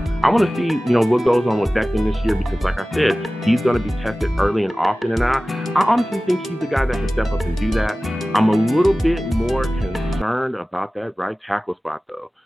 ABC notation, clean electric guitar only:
X:1
M:4/4
L:1/16
Q:"Swing 16ths" 1/4=94
K:Em
V:1 name="Clean electric guitar"
[E,A,DGe]2 [E,A,DGB] z12 z | z2 [E,G,A,DB]8- [E,G,A,DB]2 z4 | z2 [E,A,DGB] z8 [E,A,DGB] z4 | z2 [E,G,A,DB]12 [E,A,DGe]2 |]